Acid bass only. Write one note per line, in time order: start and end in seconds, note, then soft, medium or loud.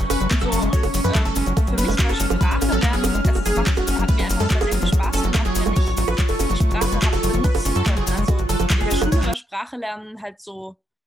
0.10 0.20 C#4 loud
0.20 0.27 F#3 loud
0.31 0.41 A3 loud
0.41 0.51 F#3 medium
0.52 0.62 F#3 medium
0.62 0.69 G#3 medium
0.73 0.83 F#4 loud
0.83 0.87 F#4 medium
0.94 1.00 F#3 medium
1.04 1.11 F3 medium
1.15 1.21 F#3 medium
1.36 1.46 C#4 loud
1.46 1.53 F#3 loud
1.57 1.67 A3 loud
1.67 1.77 F#3 medium
1.78 1.88 F#3 medium
1.88 1.95 G#3 medium
1.99 2.09 F#4 loud
2.09 2.13 F#4 medium
2.20 2.26 F#3 medium
2.30 2.37 F3 medium
2.41 2.47 F#3 medium
2.62 2.72 C#4 loud
2.72 2.79 F#3 loud
2.83 2.93 A3 loud
2.93 3.03 F#3 medium
3.04 3.13 F#3 medium
3.14 3.21 G#3 medium
3.25 3.34 F#4 loud
3.35 3.39 F#4 medium
3.46 3.52 F#3 medium
3.56 3.63 F3 medium
3.67 3.73 F#3 medium
3.88 3.97 C#4 loud
3.98 4.05 F#3 loud
4.09 4.18 A3 loud
4.19 4.29 F#3 medium
4.30 4.39 F#3 medium
4.40 4.47 G#3 medium
4.51 4.60 F#4 loud
4.61 4.65 F#4 medium
4.72 4.78 F#3 medium
4.82 4.89 F3 medium
4.92 4.99 F#3 medium
5.13 5.23 C#4 loud
5.24 5.31 F#3 loud
5.34 5.44 A3 loud
5.45 5.55 F#3 medium
5.55 5.65 F#3 medium
5.66 5.72 G#3 medium
5.76 5.86 F#4 loud
5.87 5.91 F#4 medium
5.97 6.04 F#3 medium
6.08 6.14 F3 medium
6.18 6.25 F#3 medium
6.39 6.49 C#4 loud
6.50 6.56 F#3 loud
6.60 6.70 A3 loud
6.71 6.81 F#3 medium
6.81 6.91 F#3 medium
6.92 6.98 G#3 medium
7.02 7.12 F#4 loud
7.13 7.17 F#4 medium
7.23 7.30 F#3 medium
7.34 7.40 F3 medium
7.44 7.51 F#3 medium
7.65 7.75 C#4 loud
7.76 7.82 F#3 loud
7.86 7.96 A3 loud
7.97 8.07 F#3 medium
8.07 8.17 F#3 medium
8.18 8.24 G#3 medium
8.28 8.38 F#4 loud
8.39 8.43 F#4 medium
8.49 8.56 F#3 medium
8.60 8.66 F3 medium
8.70 8.77 F#3 medium
8.91 9.01 C#4 loud
9.02 9.08 F#3 loud
9.12 9.22 A3 loud
9.23 9.32 F#3 medium